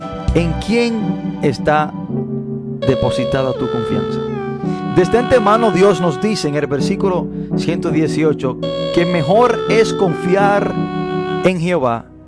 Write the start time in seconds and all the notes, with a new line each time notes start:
Already playing: E3 F#3 G3 D4 B4 E5 G5
0.12 muted fingered electric bass stroke
0.28 B1, kick, closed hi-hat
1.00 E3 F#3 G3 D4 G5
1.37 A5
1.72 B5
2.08 C#3 A3 B3 F#4
2.17 G4
2.82 C#5
3.56 A4
3.89 C#3 A3 B3 G4
4.28 G4
4.59 E3 G4
4.63 G3 D4 F#4
6.79 E3 G3 D4 A4
7.51 E3 G3 D4 F#4
7.87 E3 B3 D4 F#4
8.63 C#5
9.35 A4
9.67 E3 B3 D4 F#4
10.07 G4
10.39 E3 B3 D4 F#4
10.44 F#4
10.76 E3 G3 D4 F4
10.84 F#4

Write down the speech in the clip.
¿En quién está depositada tu confianza? Desde antemano Dios nos dice en el versículo 118 que mejor es confiar en Jehová